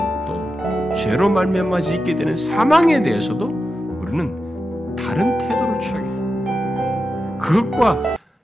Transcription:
Already playing: D5 A5
0.00 D2
0.14 D3
0.30 A3
0.46 D3
0.59 F#3 A4 F#5
0.64 E5
0.70 A4 F#5
0.78 D3
0.91 A4 E5
0.95 A2
1.10 D3
1.26 A3
1.41 D3
1.55 F#3 F#4 D5
1.74 D3
1.86 B2 F#4 D#5
2.05 D#4
2.21 B2
2.37 D#4
2.51 F#3 B4 G5
2.70 D#4
2.85 F#3 B4 F#5
3.04 D#4
3.21 B2
3.37 D#4
3.54 F#3
3.71 D#4
3.88 E2
4.05 E3
4.22 B3
4.39 E3
4.55 G3
4.72 E3
4.88 B2
5.05 E3
5.12 A5
5.18 B4 G5
5.37 E3
5.50 G3 C5 A5
5.69 E3
5.85 C2
6.01 C3
6.18 G3
6.34 C3
6.46 E3 B4 G5
6.65 C3
6.76 C5 G5
6.81 G2
6.97 C3
7.13 G3
7.29 C3
7.44 E3
7.60 C3
7.73 D2 A4 F#5
7.93 D3
8.04 G4 E5
8.09 A3

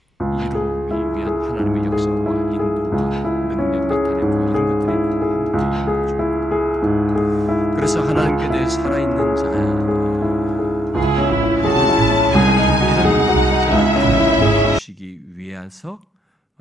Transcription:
0.20 C#2
0.55 G#4
0.91 E4
1.27 G#4
1.59 G#2
1.92 G#4
2.26 E4
2.59 G#4
2.92 C#2
3.25 E4
3.59 C#4
3.90 G#4
4.22 G#2
4.54 G#4
4.88 E4
5.22 G#4
5.53 C#2
5.87 G#4
6.19 E4
6.51 G#4
6.82 G#2
7.15 G#4
7.49 E4
7.82 G#4
8.15 C#2
8.50 E4
8.85 C#4
9.19 G#4
9.54 G#2
9.88 G#4
10.22 E4
10.59 G#4
10.94 C#2 G#3 E4 G#4
11.18 C#4
11.30 A1 E4
11.43 E4
11.62 G#1 C#4 F#4 G#4 A5
11.89 E4
11.97 A1 E4
12.11 C#4
12.32 C2 D#4 G#4 G#5
12.59 D#4
12.68 C#2 D#4
12.81 F#4
13.02 D#2 D#4 G#4 F#5
13.27 F#4
13.37 C2
13.51 D#4
13.71 C#2 G#3 E4 E5
13.96 C#4
14.06 A1
14.18 E4
14.41 G#1 C#4 G#4
14.65 E4
14.74 F#1 D#5

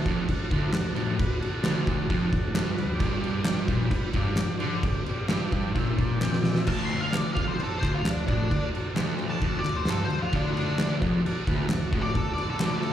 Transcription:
0.06 F2 D4 F#4 A4, kick, crash
0.28 D4 F#4 A4, muted distorted electric guitar stroke, kick, crash
0.51 D2 D4 F#4 A4, kick, crash
0.73 D2 D4 F#4 A4, snare, clap, crash
0.95 A2 D4 F#4 A4, crash
1.16 D2 D4 F#4 B4, kick, crash
1.39 D4 F#4 A4, crash
1.61 D2 D4 F#4 A4, snare, crash
1.65 clap
1.87 D4 F#4 A4, kick, crash
2.04 D4 F#4 A4
2.09 F2, kick, crash
2.29 D2 D4 F#4 A4, kick
2.33 crash
2.50 D4 F#4 A4
2.55 G2, snare, clap, crash
2.71 D4 F#4 B4
2.78 D2, crash
2.94 D4 G4 D5
3.00 G2, kick, crash
3.21 D4 G4 D5, crash
3.42 D4 G4 D5, snare, clap, crash
3.67 A#2 D4 G4 B4, kick, crash
3.88 D4 G4 B4, muted distorted electric guitar stroke, kick, crash
4.13 G2 D4 G4 D5, kick, crash
4.35 G2 D4 G4 D5, snare, clap, crash
4.59 D3 D4 G4 D5, crash
4.83 G2 D4 G4 D5, kick, crash
5.06 D4 G4 D5, crash
5.29 G2 D4 G4 D5, snare, clap, crash
5.52 D4 G4 D5, kick, crash
5.75 A#2 D4 G4 E5, kick, crash
5.98 D4 G4 D5 A5, kick, crash
6.21 D4 G4 D5 G5, snare, clap
6.33 snare
6.42 D4 G4 D5 E5, snare
6.55 snare
6.65 D2 F#4 A4 D5 A5, kick, crash
6.85 F#4 A4 E5 C6
6.90 crash
7.01 F5
7.08 F#4 A4 D5
7.13 snare, clap, crash
7.17 D5
7.33 F2 F#4 A4 D5 F5, kick, crash
7.48 C5
7.54 F#4 A4 D5
7.59 muted distorted electric guitar stroke, crash
7.63 A4
7.78 F#4 A4 C5 D5
7.82 D2, kick, clap, crash
7.95 F4
8.03 D2 F#4 A4 D5, snare, clap, crash
8.10 D4
8.27 A2 D4 F#4 A4 D5, kick, crash
8.49 D2 F#4 A4 D5, kick, crash
8.72 F#4 A4 D5, crash
8.95 D2 F#4 A4, snare, clap, crash
8.99 D5
9.19 F#4 A4 D5, crash
9.30 A5
9.41 F2 F#4 A4 D5, kick, crash
9.59 D5
9.63 D2 F#4 A4 D5, clap, crash
9.76 C5
9.85 G2 F#4 A4 D5, snare, clap, crash
9.90 A4
10.04 C5
10.09 D2 F#4 A4 D5, crash
10.22 F4
10.31 D2 F#4 A4 D5, kick, crash
10.36 D4
10.53 D4 F#4 D5
10.57 A4, crash
10.77 F#4 A4 D5, snare, clap, crash
11.02 F2 F#4 A4 D5, kick, crash
11.25 F#4 A4 D5, muted distorted electric guitar stroke, crash
11.47 D2 F#4 A4 B4, kick, crash
11.69 D2 F#4 D5, snare, clap, crash
11.73 A4
11.90 A2 F#4 A4 C#5, kick, crash
12.02 D5
12.13 D2 F#4 A4 D5, kick, crash
12.17 A4
12.34 D5
12.38 F#4 A4 D5, crash
12.50 A4
12.59 D2 F#4 A4 C#5, snare, clap, crash
12.66 D5
12.80 F#4 A4 D5, crash

